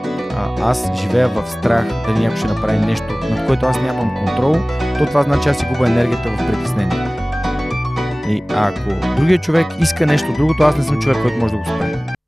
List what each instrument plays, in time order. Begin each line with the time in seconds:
Already playing: upright bass F#1, steel-string acoustic guitar F#2, five-string banjo B3 B4
0.04 steel-string acoustic guitar D3 B3 D4 F#4, five-string banjo F#4, mandolin B4
0.18 steel-string acoustic guitar D4 F#4, five-string banjo B4, mandolin D5
0.30 upright bass B1, steel-string acoustic guitar B2, five-string banjo B3, mandolin D#5
0.45 five-string banjo F#4
0.56 steel-string acoustic guitar F#3 B3 D#4 F#4, five-string banjo F#3
0.71 five-string banjo B3
0.83 steel-string acoustic guitar F#2, upright bass F#2, five-string banjo F#4
0.97 five-string banjo B4, mandolin E5
1.09 steel-string acoustic guitar F#3 B3 D#4 F#4, five-string banjo D#4, mandolin D#5
1.24 five-string banjo F#4, mandolin C#5
1.36 steel-string acoustic guitar E2, upright bass E2, five-string banjo G4, mandolin B4
1.51 mandolin C#5
1.62 steel-string acoustic guitar E3 G3 B3 E4, five-string banjo G4, mandolin D5
1.77 five-string banjo B3, mandolin D#5
1.89 upright bass B1, steel-string acoustic guitar B2, five-string banjo B4, mandolin E5
2.04 five-string banjo E4, mandolin D5
2.15 steel-string acoustic guitar E3 G3 B3 E4, five-string banjo G4, mandolin C#5
2.30 five-string banjo B4, mandolin B4
2.42 upright bass A1, steel-string acoustic guitar A2, five-string banjo B3, mandolin C#5
2.48 five-string banjo C#4
2.56 five-string banjo A4, mandolin D5
2.68 steel-string acoustic guitar E3 A3 C#4 E4, five-string banjo A3, mandolin F#5
2.83 five-string banjo C#4, mandolin D5
2.95 upright bass E1, steel-string acoustic guitar E2, five-string banjo A4, mandolin C#5
3.09 five-string banjo B4, mandolin D5
3.21 steel-string acoustic guitar E3 A3 C#4 E4, five-string banjo E4, mandolin E5
3.36 five-string banjo A4, mandolin F5
3.48 upright bass B1, steel-string acoustic guitar B2, five-string banjo B3, mandolin F#5
3.63 five-string banjo F#4, mandolin A5
3.74 steel-string acoustic guitar D3 B3 D4 F#4, five-string banjo F#3, mandolin B3 F#4 D5 F#5 B5
3.89 five-string banjo B3, mandolin A5
4.01 upright bass F#1, steel-string acoustic guitar F#2, five-string banjo F#4
4.16 five-string banjo B4
4.27 steel-string acoustic guitar D3 B3 D4 F#4, mandolin B3 F#4 D5 F#5, five-string banjo F#4
4.42 five-string banjo F#4
4.53 upright bass B1, steel-string acoustic guitar B2, five-string banjo F#4, mandolin D#5
4.69 five-string banjo B4, mandolin E5
4.79 steel-string acoustic guitar F#3 B3 D#4 F#4, mandolin B3 F#4 D#5 F#5 B5, five-string banjo F#4
4.95 five-string banjo B3, mandolin G5
5.06 upright bass C#2, steel-string acoustic guitar F#2, five-string banjo B4, mandolin F#5
5.21 five-string banjo D#4, mandolin B4
5.32 upright bass D#2, steel-string acoustic guitar F#3 B3 D#4 F#4, mandolin B3 F#4 D#5 B5, five-string banjo F#4
5.48 five-string banjo B4, mandolin F#5
5.59 upright bass E2, steel-string acoustic guitar E2, five-string banjo B3, mandolin G5
5.74 five-string banjo G4, mandolin F#5
5.85 steel-string acoustic guitar E3 G3 B3 E4, five-string banjo G3, mandolin B3 E4 B4 E5 G5
6.01 five-string banjo B3, mandolin D5
6.12 upright bass B1, steel-string acoustic guitar B2, five-string banjo G4, mandolin E5
6.27 mandolin G4, five-string banjo B4
6.38 steel-string acoustic guitar E3 G3 B3 E4, mandolin B3 E4 B4 G5, five-string banjo E4
6.53 five-string banjo G4, mandolin E5
6.65 upright bass B1, steel-string acoustic guitar B2, five-string banjo F#4, mandolin D5
6.79 mandolin D#5
6.90 steel-string acoustic guitar D3 B3 D4 F#4, mandolin B3 F#4 D5 E5 F#5, five-string banjo B4
7.05 five-string banjo B3, steel-string acoustic guitar D4 F#4, mandolin F#5
7.18 upright bass F#1, steel-string acoustic guitar F#2, five-string banjo F#4, mandolin F#5
7.32 five-string banjo B3, mandolin G5
7.43 steel-string acoustic guitar D3 B3 D4 F#4, mandolin B3 F#4 D5 F#5 B5, five-string banjo F#4
7.59 five-string banjo B4, mandolin C#6
7.70 upright bass B1, steel-string acoustic guitar B2, mandolin D6
7.85 mandolin C#6
7.96 steel-string acoustic guitar D3 B3 D4 F#4, mandolin B3 F#4 D5 F#5 B5, five-string banjo B3 F#4
8.11 steel-string acoustic guitar D4 F#4, mandolin A5
8.23 upright bass F#1, steel-string acoustic guitar F#2, mandolin B5
8.49 steel-string acoustic guitar D3 B3 D4 F#4, mandolin B3 F#4 D5 F#5, five-string banjo B3 F#4
8.63 steel-string acoustic guitar D4 F#4, mandolin E5
8.76 upright bass B1, steel-string acoustic guitar B2, mandolin D#5
8.90 mandolin E5
9.02 steel-string acoustic guitar F#3 B3 D#4 F#4, mandolin B3 F#4 D#5 F#5 B5, five-string banjo B3 D#4 F#4
9.17 steel-string acoustic guitar D#4 F#4, mandolin G5
9.29 upright bass F#2, steel-string acoustic guitar G2, mandolin F#5
9.44 mandolin B4
9.55 steel-string acoustic guitar F#2, mandolin B3 F#4 D#5 B5, five-string banjo B3 D#4 F#4
9.70 mandolin F#5
9.81 upright bass E2, steel-string acoustic guitar E2, mandolin G5
9.96 mandolin F#5
10.07 steel-string acoustic guitar E3 G3 B3 E4, mandolin B3 E4 B4 G5 A5, five-string banjo B3 E4 G4
10.22 mandolin A#5
10.35 upright bass B1, steel-string acoustic guitar B2, mandolin B5
10.49 mandolin C#6
10.60 steel-string acoustic guitar E3 G3 B3 E4, mandolin B3 E4 B4 G5 D6, five-string banjo B3 E4 G4
10.75 steel-string acoustic guitar B3 E4, mandolin C6
10.87 upright bass A1, steel-string acoustic guitar A2, mandolin C#6
11.02 mandolin D6
11.13 steel-string acoustic guitar E3 A3 C#4 E4, mandolin A3 E4 C#5 A5 B5, five-string banjo C#4 E4 A4
11.28 mandolin A#5
11.40 upright bass E2, steel-string acoustic guitar E2, mandolin A5
11.66 steel-string acoustic guitar E3 A3 C#4 E4, mandolin A3 E4 C#5 A5, five-string banjo C#4 E4 A4
11.81 mandolin G5
11.93 upright bass B1, steel-string acoustic guitar B2, mandolin F#5
12.08 mandolin G5